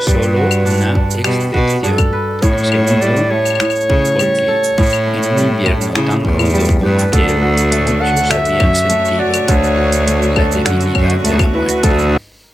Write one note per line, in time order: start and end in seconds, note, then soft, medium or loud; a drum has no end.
0.00 0.65 D4 medium
0.00 0.36 F#4 medium
0.00 2.11 B4 medium
0.07 1.21 G2 medium
0.07 1.24 G3 medium
0.07 1.21 B4 medium
0.07 kick loud
0.07 cabasa soft
0.23 cabasa soft
0.36 1.53 F#4 medium
0.51 cabasa medium
0.51 claves medium
0.65 0.95 D4 medium
0.65 cabasa soft
0.70 cabasa soft
0.74 cabasa soft
0.77 cabasa soft
0.81 cabasa soft
0.95 1.83 D4 medium
0.95 kick medium
1.11 cabasa medium
1.24 1.49 B2 medium
1.24 2.77 G3 medium
1.24 finger snap medium
1.24 cabasa soft
1.24 claves medium
1.40 cabasa soft
1.54 1.79 B2 medium
1.54 3.00 F#4 medium
1.54 kick medium
1.69 cabasa medium
1.83 1.96 G2 medium
1.83 2.77 D4 medium
1.83 2.44 A4 medium
1.83 cabasa medium
1.98 kick medium
1.98 cabasa soft
1.98 claves medium
2.13 3.36 B4 medium
2.42 3.59 A2 medium
2.42 3.56 A2 medium
2.42 3.03 C#5 loud
2.42 kick loud
2.42 cabasa medium
2.58 cabasa soft
2.71 3.89 C#4 medium
2.71 claves medium
2.87 cabasa medium
3.01 4.18 G3 medium
3.01 3.32 D5 loud
3.01 cabasa soft
3.16 cabasa soft
3.31 5.64 A3 medium
3.31 6.54 C#5 loud
3.45 cabasa medium
3.45 claves soft
3.50 claves soft
3.55 claves soft
3.60 4.77 A2 medium
3.60 finger snap medium
3.60 cabasa soft
3.60 claves medium
3.65 claves medium
3.70 cabasa soft
3.70 claves medium
3.76 cabasa soft
3.80 cabasa soft
3.89 4.02 C#3 medium
3.89 5.07 C#4 medium
3.89 kick medium
4.05 cabasa medium
4.19 5.35 G3 medium
4.19 cabasa medium
4.19 claves medium
4.35 cabasa soft
4.48 6.84 A4 medium
4.64 cabasa medium
4.78 5.94 A2 medium
4.78 5.91 A2 medium
4.78 kick loud
4.78 cabasa soft
4.82 cabasa soft
4.86 cabasa soft
4.89 cabasa soft
4.89 claves medium
4.93 cabasa soft
5.07 6.24 C#4 medium
5.23 cabasa medium
5.36 6.52 G3 medium
5.36 cabasa medium
5.65 7.65 A3 medium
5.65 kick medium
5.65 claves medium
5.81 cabasa medium
5.95 7.18 A2 medium
5.95 6.20 C#3 medium
5.95 finger snap medium
5.95 cabasa soft
6.10 cabasa soft
6.25 6.79 E2 medium
6.25 7.98 C#4 medium
6.25 kick medium
6.39 cabasa soft
6.39 claves medium
6.45 cabasa soft
6.50 7.18 G3 medium
6.50 cabasa soft
6.55 cabasa medium
6.60 cabasa medium
6.65 cabasa medium
6.69 kick loud
6.83 7.08 G2 loud
6.83 7.47 G4 medium
6.83 7.16 B4 medium
6.98 7.12 A4 medium
6.98 cabasa medium
7.12 8.27 D2 loud
7.12 8.30 D3 medium
7.12 12.18 D3 medium
7.12 8.00 A4 medium
7.12 8.03 A4 medium
7.12 kick loud
7.12 closed hi-hat medium
7.12 cabasa medium
7.28 12.18 A3 medium
7.28 cabasa soft
7.41 9.17 F#4 medium
7.52 12.18 F#4 medium
7.57 closed hi-hat soft
7.57 cabasa medium
7.68 8.89 A3 medium
7.68 11.71 C#5 medium
7.72 closed hi-hat medium
7.72 cabasa soft
7.87 closed hi-hat soft
7.87 cabasa soft
8.01 9.47 A4 medium
8.01 8.32 F#5 loud
8.17 cabasa medium
8.30 9.47 D3 medium
8.30 9.20 E5 loud
8.30 finger snap medium
8.30 closed hi-hat medium
8.30 cabasa medium
8.30 claves medium
8.45 closed hi-hat soft
8.45 cabasa soft
8.60 8.72 F#2 medium
8.60 10.94 C#4 medium
8.60 kick loud
8.60 claves medium
8.75 closed hi-hat soft
8.75 cabasa medium
8.89 10.06 A3 medium
8.89 closed hi-hat medium
8.89 cabasa medium
9.05 cabasa soft
9.18 9.76 F#4 medium
9.18 9.50 D5 medium
9.34 closed hi-hat soft
9.34 cabasa medium
9.34 claves medium
9.47 10.62 D2 loud
9.47 10.65 D3 medium
9.47 10.36 A4 medium
9.47 10.66 C#5 loud
9.47 kick loud
9.47 closed hi-hat medium
9.47 cabasa medium
9.64 cabasa soft
9.77 11.54 F#4 medium
9.92 closed hi-hat soft
9.92 cabasa medium
10.07 11.24 A3 medium
10.07 closed hi-hat medium
10.07 cabasa medium
10.22 cabasa soft
10.36 11.82 A4 medium
10.36 kick medium
10.36 claves medium
10.52 cabasa medium
10.65 10.90 F#2 medium
10.65 11.83 D3 medium
10.65 finger snap medium
10.65 closed hi-hat medium
10.65 cabasa medium
10.81 closed hi-hat soft
10.81 cabasa soft
10.95 11.20 F#2 medium
10.95 12.18 C#4 medium
10.95 kick medium
10.95 claves medium
11.10 closed hi-hat soft
11.24 11.37 D2 medium
11.24 12.18 A3 medium
11.24 closed hi-hat medium
11.24 cabasa medium
11.39 kick loud
11.39 cabasa soft
11.39 claves medium
11.54 12.18 E4 medium
11.54 11.86 B4 medium
11.68 12.13 F#4 soft
11.68 closed hi-hat soft
11.68 cabasa medium
11.83 12.18 D2 loud
11.83 12.18 D3 medium
11.83 12.18 A4 medium
11.83 12.18 A4 loud
11.83 kick loud
11.83 closed hi-hat medium
11.83 cabasa medium
11.99 cabasa soft
12.13 12.18 F#4 medium